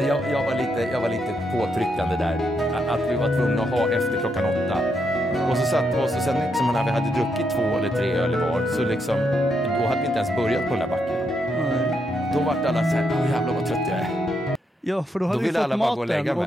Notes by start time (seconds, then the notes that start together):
0.01 C#4 E4 B4 D#5
0.19 G#2 E5
0.39 C#4 E4 B4
0.58 C#4 E4 B4 F#5
0.77 F#2 E5
0.99 E4 F#4 B4
1.17 E4 F#4 B4 F#5
1.37 F#2 F#5
1.59 D#4 F#4 A#4
1.78 D#4 F#4 A#4 G#5
1.98 E2 F#5
2.19 D#4 E4 G#4
2.39 D#4 E4 G#4 F#5
2.57 B2 D#5
2.69 D#5
2.76 D#4 E4 D#5
2.80 G#4 D#5
2.92 D#5
2.97 D#4 E4 G#4 D#5
3.05 D#5
3.16 C#3 B4
3.37 B3 C#4 F4
3.58 B3 C#4 F4
3.75 G#2 B4
3.98 B3 C#4 F4
4.16 B3 C#4 F4
4.35 F#2 C#5
4.55 B3 E4 F#4
4.74 B3 E4 F#4 D#5
4.93 F#2 E5
5.15 A#3 E4 F#4
5.33 A#3 E4 F#4 F#5
5.52 B2 D#5
5.73 B3 D#4 A#4
5.93 B3 D#4 A#4 C#5
6.11 F#2 F#5
6.34 B3 D#4 A#4
6.53 B3 D#4 A#4 A#5
6.73 C#3 G#5
6.94 C#4 D#4 E4
7.13 C#4 D#4 E4 G#5
7.32 G#2 D#5
7.54 C#4 D#4 E4
7.72 C#4 D#4 E4
7.91 B2 B4
8.13 A3 B3 D#4
8.32 A3 B3 D#4 A4
8.52 F#2 B4
8.72 A3 B3 D#4
8.91 A3 B3 D#4
9.09 C#3 C#5
9.32 B3 C#4 F4
9.50 B3 C#4 F4 D#5
9.68 G#2 F5
9.89 B3 C#4 F4
10.08 B3 C#4 F4
10.27 F#2 E5
10.47 B3 E4 F#4
10.66 B3 E4 F#4 F#5
10.85 F#2 C#5
11.08 A#3 E4 F#4
11.28 A#3 E4 F#4 E5
11.48 B2 D#5
11.70 B3 C#4 D#4
11.89 B3 C#4 D#4 G#5
12.08 F#2 F#5
12.31 B3 C#4 D#4
12.51 B3 C#4 D#4 D#5
12.68 E3 E5
12.91 D#4 E4 G#4
13.10 D#4 E4 G#4 F#5
13.29 B2 F#5
13.50 D#4 E4 G#4
13.69 D#4 E4 G#4 G#5
13.88 F#3 F#5
14.09 E4 F#4 A#4
14.27 E4 F#4 A#4 E5
14.47 C#3 D#5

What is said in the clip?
Jag, jag, var lite, jag var lite påtryckande där. Att vi var tvungna att ha efter klockan åtta. Och så satte vi oss och sen liksom när vi hade druckit två eller tre öl var, så liksom, då hade vi inte ens börjat på den där backen än. Nej. Då vart alla så här, åh jävlar vad trött jag är. Ja, för då hade Då vi fått och maten och mig.